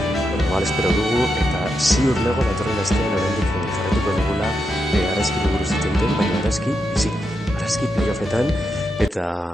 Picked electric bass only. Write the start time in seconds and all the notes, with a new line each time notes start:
0.15 C#2
0.40 D2
0.65 D2
1.15 D2
1.41 D2
1.66 D2
1.91 D2
2.16 E1
2.41 F#1
2.66 F#1
3.17 F#1
3.42 F#1
3.67 F#1
3.92 F#1
4.18 D2
4.69 D2
5.19 D2
5.45 D2
5.71 D2
5.95 D2
6.21 G1
6.46 A1
6.71 A1
6.97 A1
7.22 A1
7.48 A1
7.74 A1
7.98 B1
8.25 F#1
8.49 G1
8.75 G1
9.01 G1